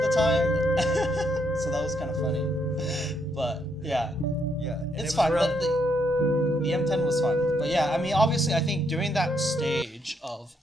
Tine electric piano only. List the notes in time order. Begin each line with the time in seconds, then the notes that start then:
Already playing: C2 G2 D3 E3 C4 D4 A4 D5
0.17 C2 G2 E3 D4 C5
2.15 G2 D3 C4 A4
4.13 C2 C3
4.18 E3 D4
4.24 D5
6.19 D3 G3 C4 E4
8.13 G2 D3
8.19 F3 A#3
8.25 A#4